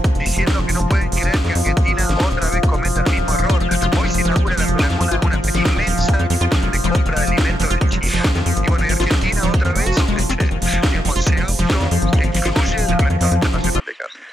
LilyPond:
<<
  \new Staff \with { instrumentName = "Acid bass" } { \clef bass \time 4/4 \key f \phrygian \tempo 4 = 139 r1 | r1 | f'16 f16 f16 f'16 f16 ges16 r16 f16 f16 ees16 f8 f'16 f16 f16 f'16 | f16 ges16 r16 f16 r16 ees16 f8 f'16 f16 f16 f'16 f16 ges16 r16 f16 |
r16 ees16 f8 f'16 f16 f16 f'16 f16 ges16 r16 f16 f16 ees16 f8 | f'16 f16 f16 f'16 f16 ges16 r16 f16 f16 ees16 c'16 ges'16 f'16 aes16 ges16 c'16 | f16 ees16 f8 f'16 f16 f16 f'16 f16 f16 r16 f16 f16 ees16 f8 | f'16 f16 f16 f'16 f16 f16 r16 f16 f16 ees16 f8 f'16 f16 f16 f'16 | }
  \new Staff \with { instrumentName = "Synth drone" } { \clef bass \time 4/4 \key f \phrygian f1~ | f1~ | f1~ | f1~ |
f1~ | f1 | f1~ | f1 | }
  \new Staff \with { instrumentName = "Analog synth bass" } { \clef bass \time 4/4 \key f \phrygian r16 f,,16 f,,16 f,,16 r16 f,,16 f,,16 f,,16 r16 f,,16 f,,16 f,,16 r16 f,16 f,16 aes,,16 | r16 aes,,16 aes,,16 aes,,16 r16 ees,,16 ees,,16 ees,,16 r16 f,,16 f,,16 f,,16 r16 ees,,16 ees,,16 ees,,16 | r16 f,,16 f,,16 f,,16 r16 f,,16 f,,16 f,,16 r16 f,,16 f,,16 f,,16 r16 f,16 f,16 aes,,16 | r16 aes,,16 aes,,16 aes,,16 r16 ees,,16 ees,,16 ees,,16 r16 f,16 f,16 f,16 r16 f,,16 f,,16 f,,16 |
r16 f,,16 f,,16 f,,16 r16 f,,16 f,,16 f,,16 r16 f,,16 f,,16 f,,16 r16 f,16 f,16 aes,,16 | r16 aes,,16 aes,,16 aes,,16 r16 ees,,16 ees,,16 ees,,16 r16 f,16 f,,16 f,,16 r16 f,,16 f,,16 f,,16 | r16 f,,16 f,,16 f,,16 r16 f,,16 f,,16 f,,16 r16 f,,16 f,,16 f,,16 r16 f,16 f,16 aes,,16 | r16 aes,,16 aes,,16 aes,,16 r16 ees,,16 ees,,16 ees,,16 r16 f,16 f,16 f,16 r16 f,,16 f,,16 f,,16 | }
  \new DrumStaff \with { instrumentName = "Drums" } \drummode { \time 4/4 <hh bd>16 hh16 hho16 hh16 <hh bd sn>8 hho16 hh16 <hh bd>16 hh16 hho16 hh16 <hh bd sn>16 <hh sn>16 hho16 hh16 | <hh bd>16 hh16 hho16 <hh sn>16 <hh bd sn>16 hh16 hho16 hh16 <hh bd>16 hh16 hho16 hh16 <hh bd sn>16 hh16 hho16 hh16 | <hh bd>16 hh16 hho16 hh16 <hh bd sn>8 hho16 hh16 <hh bd>16 hh16 hho16 hh16 <hh bd sn>16 <hh sn>16 hho16 hh16 | <hh bd>16 hh16 hho16 <hh sn>16 <hh bd sn>8 hho16 hh16 <hh bd>16 hh16 hho16 hh16 <hh bd sn>16 hh16 hho16 hh16 |
<hh bd>16 hh16 hho16 hh16 <hh bd sn>8 hho16 hh16 <hh bd>16 hh16 hho16 hh16 <hh bd sn>16 <hh sn>16 hho16 hh16 | <hh bd>16 hh16 hho16 <hh sn>16 <hh bd sn>16 hh16 hho16 hh16 <hh bd>16 hh16 hho16 hh16 <hh bd sn>16 hh16 hho16 hh16 | <hh bd>16 hh16 hho16 hh16 <hh bd sn>8 hho16 hh16 <hh bd>16 hh16 hho16 hh16 <hh bd sn>16 <hh sn>16 hho16 hh16 | <hh bd>16 hh16 hho16 <hh sn>16 <hh bd sn>8 hho16 hh16 <hh bd>16 hh16 hho16 hh16 <hh bd sn>16 hh16 hho16 hh16 | }
>>